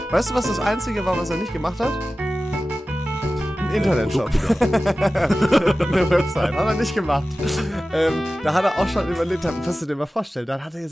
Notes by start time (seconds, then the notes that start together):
Already playing: B4
0.10 A1, high conga, high timbale, long guiro
0.26 A4
0.44 A1 C4 E4 A4 C5, high conga, high timbale, low timbale, short guiro
0.61 A4, high timbale, short guiro
0.79 A1, high conga, high timbale, long guiro
0.96 B4
1.13 C4 E4 A4 C5, high conga, high timbale, short guiro
1.31 B4, high timbale, short guiro
1.48 A1 A4, high conga, high timbale, long guiro
1.82 A1 C4 E4 A4 C5, high conga, high timbale, short guiro
2.01 high timbale, short guiro
2.18 D2 F#4, high conga, high timbale, long guiro
2.52 D4 F#4 A4, high conga, high timbale, short guiro
2.70 A4, high timbale, short guiro
2.87 D2 B4, high conga, high timbale, long guiro
3.06 A4
3.22 D2 D4 F#4 A4, high conga, high timbale, short guiro
3.39 G4, high timbale, short guiro
3.57 D2 F#4, high conga, high timbale, long guiro
3.76 E4
3.92 D4 F#4 A4, high conga, high timbale, short guiro
4.10 high timbale, short guiro
4.27 D2, high conga, high timbale, long guiro
4.61 D2 D4 F#4 A4, high conga, high timbale, low timbale, short guiro
4.79 high timbale, short guiro
4.96 D2 F#4, high conga, high timbale, long guiro
5.15 G4
5.30 D4 F#4 A4, high conga, high timbale, short guiro
5.48 high timbale, short guiro
5.66 D2 B4, high conga, high timbale, long guiro
5.84 B4
5.99 D2 D4 F#4 A4, high conga, high timbale, short guiro
6.18 A4, high timbale, short guiro
6.35 D2 E4, high conga, high timbale, long guiro
6.52 F#4
6.69 D4 F#4 A4, high conga, high timbale, short guiro
6.87 high timbale, short guiro
7.04 D2, high conga, high timbale, long guiro
7.38 D2 D4 F#4 A4, high conga, high timbale, short guiro
7.56 high timbale, short guiro
7.72 E2 E4, high conga, long guiro
7.89 F#4
8.06 B3 E4 G4, high conga, short guiro
8.25 short guiro
8.39 G2 B4, high conga, long guiro
8.57 A4
8.77 B1 B3 E4 G4, high conga, short guiro
8.93 G4, short guiro
9.10 E2 F#4, high conga, long guiro
9.28 E4
9.46 B3 E4 G4, high conga, short guiro
9.64 short guiro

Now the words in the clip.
Weißt du, was das einzige war, was er nicht gemacht hat? Ein Internetshop. Produkte eine Website. Hat er nicht gemacht. Ähm, da hat er auch schon überlegt, wirst du dir mal vorstellen, da hat er